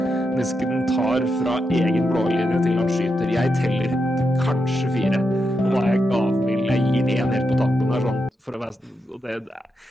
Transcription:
<<
  \new Staff \with { instrumentName = "Handpan" } { \time 6/8 \key c \major \tempo 4. = 72 << { <c'' e'' g''>8 c''4 g''4. | g''8 e''4 g''4 g''8 | g''8 c''4 g''4 g''8 | d''8 g'4 d''4 d''8 |
g''8 c''4 g''4 g''8 | } \\ { c'4 g''4 a'4 | e'4 g''4 d''4 | c'4 g''4 a'4 | r4 e''4 e'4 |
c'4 g''4 a'4 | } >> }
  \new Staff \with { instrumentName = "Handpan" } { \clef bass \time 6/8 \key c \major r4 c'8 c'4. | f8 r8 f'8 f4. | c8 r8 c'8 c4. | g8 r8 g8 g4. |
c8 r8 c'8 c4. | }
>>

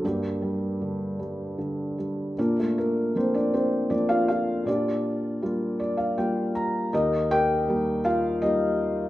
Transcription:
<<
  \new Staff \with { instrumentName = "Felt piano" } { \time 3/4 \key g \minor \tempo 4 = 79 << { r2. | r2. | r4. d''16 f''16 g''8 bes''8 | r2. | } \\ { <bes g'>2~ <bes g'>8 r8 | <bes d' f' bes'>16 <a a'>16 <bes bes'>8 <c' c''>16 <d' d''>16 <c' c''>8 d''16 <f' f''>16 <f' f''>8 | <d' f' g' d''>2~ <d' f' g' d''>8 r8 | <ees' g' bes' ees''>8 <g' bes' g''>4 <f' f''>8 <ees' g' ees''>4 | } >> }
  \new Staff \with { instrumentName = "Felt piano" } { \clef bass \time 3/4 \key g \minor g,8 g8 d8 g8 d8 g8 | bes,4 <f bes d'>4 <f bes d'>4 | bes,4 <g bes f'>4 <g bes f'>4 | ees,4 <g bes ees'>4 <g bes>4 | }
>>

